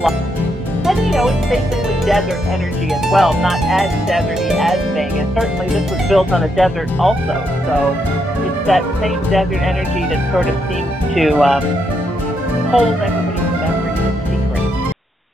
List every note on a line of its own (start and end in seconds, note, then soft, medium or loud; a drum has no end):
0.06 0.34 C2 medium
0.06 0.25 E3 medium
0.06 0.25 G3 medium
0.06 0.26 C4 medium
0.06 0.26 E4 medium
0.06 0.26 A4 medium
0.06 0.18 E5 medium
0.35 0.64 A1 medium
0.35 0.46 E3 medium
0.35 0.46 G3 medium
0.35 0.46 C4 medium
0.35 0.46 E4 medium
0.35 0.47 A4 medium
0.65 0.94 G1 medium
0.65 0.84 D3 medium
0.65 0.85 F3 medium
0.65 0.85 A#3 medium
0.65 0.85 D4 medium
0.65 0.85 G4 medium
0.85 0.95 F4 medium
0.94 1.23 F1 medium
0.94 1.05 D3 medium
0.94 1.06 F3 medium
0.94 1.06 A#3 loud
0.94 1.06 D4 loud
0.94 1.06 G4 loud
0.94 1.13 A4 medium
1.12 1.27 D5 loud
1.24 1.53 E1 medium
1.24 1.44 C3 medium
1.24 1.44 G3 medium
1.24 1.44 A#3 medium
1.24 1.44 E4 medium
1.24 1.44 G4 medium
1.24 1.42 E5 medium
1.43 1.56 F5 loud
1.54 1.82 G1 medium
1.54 1.65 C3 medium
1.54 1.65 G3 medium
1.54 1.65 A#3 loud
1.54 1.65 E4 medium
1.54 1.65 G4 medium
1.54 1.71 D5 medium
1.72 1.83 A#4 loud
1.83 2.12 F1 medium
1.83 2.03 F3 medium
1.83 2.04 C4 medium
1.83 2.04 E4 medium
1.83 2.00 A4 medium
1.83 2.04 A4 medium
2.02 2.13 B4 loud
2.12 2.41 A1 medium
2.12 2.24 F3 loud
2.12 2.24 C4 loud
2.12 2.24 E4 loud
2.12 2.25 A4 loud
2.12 2.30 C5 medium
2.31 2.70 D5 loud
2.42 2.71 E2 medium
2.42 2.62 F3 medium
2.42 2.62 C4 medium
2.42 2.63 E4 medium
2.42 2.63 A4 medium
2.72 3.01 C2 medium
2.72 2.83 F3 medium
2.72 2.83 C4 medium
2.72 2.83 E4 loud
2.72 2.84 A4 loud
2.89 3.01 G#5 medium
3.01 3.30 B1 medium
3.01 3.21 B2 medium
3.01 3.21 F3 medium
3.01 3.22 A3 medium
3.01 3.22 D4 medium
3.01 3.22 A4 medium
3.01 3.21 B4 medium
3.01 3.19 A5 loud
3.18 3.31 D5 medium
3.31 3.60 D2 loud
3.31 3.42 B2 loud
3.31 3.42 F3 loud
3.31 3.42 A3 loud
3.31 3.43 D4 loud
3.31 3.43 A4 loud
3.31 3.42 B4 medium
3.31 3.48 F5 medium
3.50 3.61 A5 loud
3.61 3.89 E2 medium
3.61 3.80 E3 medium
3.61 3.80 B3 medium
3.61 3.80 D4 medium
3.61 3.81 G#4 medium
3.61 3.81 B4 medium
3.61 3.78 G#5 medium
3.78 3.90 F5 loud
3.90 4.19 G#2 medium
3.90 4.02 E3 medium
3.90 4.02 B3 medium
3.90 4.02 D4 medium
3.90 4.02 G#4 loud
3.90 4.02 B4 medium
3.90 4.07 E5 medium
4.07 4.19 D#5 medium
4.19 4.36 A2 medium
4.19 4.39 E3 medium
4.19 4.40 G3 medium
4.19 4.40 C4 medium
4.19 4.40 E4 medium
4.19 4.40 A4 medium
4.19 4.36 E5 loud
4.36 4.49 C5 loud
4.36 muted upright bass stroke soft
4.49 4.78 F2 medium
4.49 4.60 E3 loud
4.49 4.61 G3 loud
4.49 4.61 C4 loud
4.49 4.61 E4 loud
4.49 4.61 A4 loud
4.49 4.67 D5 loud
4.68 5.07 C5 medium
4.79 5.08 E2 medium
4.79 4.99 E3 medium
4.79 4.99 G3 medium
4.79 4.99 C4 medium
4.79 4.99 E4 medium
4.79 5.00 A4 medium
5.09 5.37 C2 medium
5.09 5.20 E3 loud
5.09 5.20 G3 loud
5.09 5.20 C4 loud
5.09 5.20 E4 loud
5.09 5.20 A4 loud
5.38 5.54 D2 medium
5.38 5.58 D3 medium
5.38 5.58 F3 medium
5.38 5.58 C4 medium
5.38 5.58 D4 medium
5.38 5.58 A4 medium
5.38 5.56 F5 medium
5.55 5.70 A4 medium
5.55 muted upright bass stroke soft
5.68 5.97 C2 loud
5.68 5.79 D3 loud
5.68 5.79 F3 medium
5.68 5.79 C4 loud
5.68 5.79 D4 loud
5.68 5.79 A4 loud
5.68 5.86 C5 medium
5.88 5.99 E5 loud
5.98 6.14 G1 loud
5.98 6.17 D3 medium
5.98 6.17 F3 medium
5.98 6.18 B3 medium
5.98 6.18 D4 medium
5.98 6.18 G4 medium
5.98 6.09 F5 medium
6.15 muted upright bass stroke soft
6.27 6.56 B1 loud
6.27 6.38 D3 medium
6.27 6.38 F3 loud
6.27 6.38 B3 loud
6.27 6.39 D4 loud
6.27 6.39 G4 loud
6.57 6.86 A1 medium
6.57 6.76 E3 medium
6.57 6.76 G3 medium
6.57 6.76 C4 medium
6.57 6.77 E4 medium
6.57 6.77 A4 medium
6.87 7.15 C2 medium
6.87 6.98 E3 medium
6.87 6.98 G3 medium
6.87 6.98 C4 medium
6.87 6.98 E4 loud
6.87 6.98 A4 loud
7.03 7.15 F#5 medium
7.15 7.32 E2 medium
7.15 7.36 E3 medium
7.15 7.36 G3 medium
7.15 7.36 C4 medium
7.15 7.36 E4 medium
7.15 7.36 A4 medium
7.15 7.32 G5 loud
7.33 7.45 F5 loud
7.33 muted upright bass stroke soft
7.46 7.74 B2 medium
7.46 7.56 E3 medium
7.46 7.56 G3 medium
7.46 7.57 C4 medium
7.46 7.57 E4 medium
7.46 7.57 A4 loud
7.46 7.63 E5 medium
7.63 7.76 C4 soft
7.63 7.76 E4 medium
7.63 7.75 A4 medium
7.63 7.75 D5 medium
7.75 8.03 A2 medium
7.75 7.94 C#3 medium
7.75 7.95 E3 medium
7.75 7.95 A3 medium
7.75 7.95 C#4 medium
7.75 7.95 G4 medium
7.75 7.92 C#5 medium
7.92 8.04 E5 loud
8.04 8.33 G2 medium
8.04 8.15 C#3 loud
8.04 8.16 E3 medium
8.04 8.16 A3 loud
8.04 8.16 C#4 loud
8.04 8.16 G4 loud
8.04 8.22 F5 loud
8.23 8.35 D5 medium
8.35 8.63 E2 medium
8.35 8.54 C#3 medium
8.35 8.54 E3 medium
8.35 8.54 A3 medium
8.35 8.54 C#4 medium
8.35 8.54 G4 medium
8.35 8.51 C#5 medium
8.52 8.64 D5 loud
8.64 8.80 C#2 medium
8.64 8.75 C#3 medium
8.64 8.75 E3 loud
8.64 8.75 A3 medium
8.64 8.75 C#4 medium
8.64 8.76 G4 loud
8.64 8.81 B4 medium
8.80 8.94 C#4 medium
8.80 8.94 G4 medium
8.80 8.94 A#4 medium
8.80 muted upright bass stroke soft
8.84 8.95 A3 medium
8.93 9.22 D2 medium
8.93 9.13 D3 medium
8.93 9.13 F3 medium
8.93 9.14 C4 medium
8.93 9.14 D4 medium
8.93 9.11 A4 medium
8.93 9.14 A4 medium
9.11 9.19 C5 loud
9.22 9.52 A1 loud
9.22 9.34 D3 medium
9.22 9.34 F3 loud
9.22 9.34 C4 loud
9.22 9.34 D4 loud
9.22 9.35 A4 loud
9.52 9.81 C2 medium
9.52 9.72 D3 medium
9.52 9.72 F3 medium
9.52 9.73 C4 medium
9.52 9.73 D4 medium
9.52 9.73 A4 medium
9.52 9.70 F5 medium
9.72 9.83 G5 medium
9.82 9.98 D2 medium
9.82 9.94 D3 medium
9.82 9.94 F3 medium
9.82 9.94 C4 loud
9.82 9.94 D4 loud
9.82 9.94 A4 medium
9.82 10.00 A5 loud
9.98 10.13 D4 medium
9.98 10.12 A4 medium
9.98 10.12 F#5 loud
9.98 muted upright bass stroke soft
10.03 10.13 C4 soft
10.11 10.40 C2 medium
10.11 10.31 C3 medium
10.11 10.32 G3 medium
10.11 10.32 A#3 medium
10.11 10.32 E4 medium
10.11 10.32 G4 medium
10.11 10.29 G5 loud
10.30 10.42 A#4 medium
10.41 10.70 A#1 medium
10.41 10.53 C3 loud
10.41 10.53 G3 loud
10.41 10.53 A#3 loud
10.41 10.53 E4 loud
10.41 10.53 G4 loud
10.41 10.59 D5 medium
10.60 10.72 G5 medium
10.71 10.99 D2 medium
10.71 10.91 C3 medium
10.71 10.91 G3 medium
10.71 10.91 A#3 medium
10.71 10.91 E4 medium
10.71 10.91 G4 medium
10.71 10.88 A5 loud
10.90 11.01 G5 medium
11.00 11.29 E2 medium
11.00 11.11 C3 medium
11.00 11.11 G3 medium
11.00 11.11 A#3 medium
11.00 11.12 E4 medium
11.00 11.12 G4 medium
11.00 11.18 F#5 medium
11.18 11.31 A#3 soft
11.18 11.30 E4 medium
11.18 11.30 G4 medium
11.18 11.31 F5 loud
11.29 11.58 F2 medium
11.29 11.50 F3 medium
11.29 11.50 C4 medium
11.29 11.50 D4 medium
11.29 11.50 A4 medium
11.29 11.47 E5 loud
11.46 11.59 G5 loud
11.59 11.88 G2 medium
11.59 11.71 F3 loud
11.59 11.71 C4 medium
11.59 11.71 D4 loud
11.59 11.71 A4 loud
11.59 11.76 F5 medium
11.76 11.88 E5 loud
11.89 12.18 A2 medium
11.89 12.09 F3 medium
11.89 12.09 C4 medium
11.89 12.09 D4 medium
11.89 12.09 A4 medium
11.89 12.05 D5 medium
12.07 12.19 F4 medium
12.18 12.47 D3 medium
12.18 12.29 F3 medium
12.18 12.30 C4 loud
12.18 12.30 D4 medium
12.18 12.35 A4 medium
12.18 12.30 A4 medium
12.36 12.49 C4 soft
12.36 12.48 D4 medium
12.36 12.48 A4 medium
12.36 12.48 C5 medium
12.48 12.77 B2 medium
12.48 12.67 B2 medium
12.48 12.68 F3 medium
12.48 12.68 A3 medium
12.48 12.68 D4 medium
12.48 12.68 A4 medium
12.48 12.68 B4 medium
12.48 12.65 D5 loud
12.66 12.78 E5 loud
12.77 13.06 G2 loud
12.77 12.89 B2 loud
12.77 12.89 F3 loud
12.77 12.89 A3 loud
12.77 12.89 D4 loud
12.77 12.89 A4 loud
12.77 12.89 B4 loud
12.77 12.94 F5 loud
12.95 13.07 D#5 medium
13.07 13.36 F2 medium
13.07 13.27 D3 medium
13.07 13.26 F3 medium
13.07 13.26 G#3 medium
13.07 13.27 A#3 medium
13.07 13.26 D4 medium
13.07 13.27 F4 medium
13.07 13.27 G#4 medium
13.07 13.27 A#4 medium
13.07 13.24 E5 loud
13.26 13.37 G#4 medium
13.36 13.66 E2 loud
13.36 13.47 D3 medium
13.36 13.47 F3 loud
13.36 13.47 G#3 loud
13.36 13.47 A#3 medium
13.36 13.47 D4 medium
13.36 13.47 F4 loud
13.36 13.48 G#4 loud
13.36 13.48 A#4 loud
13.36 13.54 C5 medium
13.53 13.66 D4 medium
13.53 13.66 F4 medium
13.53 13.66 A#4 medium
13.53 13.66 F5 loud
13.66 13.95 A1 medium
13.66 13.85 E3 medium
13.66 13.85 G3 medium
13.66 13.85 C4 medium
13.66 13.85 E4 medium
13.66 13.86 A4 medium
13.66 14.10 E5 loud
13.95 14.24 B1 loud
13.95 14.06 E3 loud
13.95 14.06 G3 loud
13.95 14.06 C4 loud
13.95 14.07 E4 loud
13.95 14.07 A4 loud
14.25 14.54 C2 medium
14.25 14.44 E3 medium
14.25 14.44 G3 medium
14.25 14.44 C4 medium
14.25 14.44 E4 medium
14.25 14.45 A4 medium
14.54 14.83 A1 medium
14.54 14.66 E3 loud
14.54 14.66 G3 loud
14.54 14.66 C4 medium
14.54 14.66 E4 loud
14.54 14.66 A4 loud
14.54 14.72 D6 loud
14.72 14.84 C4 medium
14.72 14.84 E4 medium
14.72 14.84 A4 medium
14.72 14.84 B5 loud
14.84 14.92 C2 medium
14.84 14.92 E3 medium
14.84 14.92 G3 medium
14.84 14.92 C4 medium
14.84 14.92 E4 medium
14.84 14.92 A4 medium
14.84 14.92 C6 loud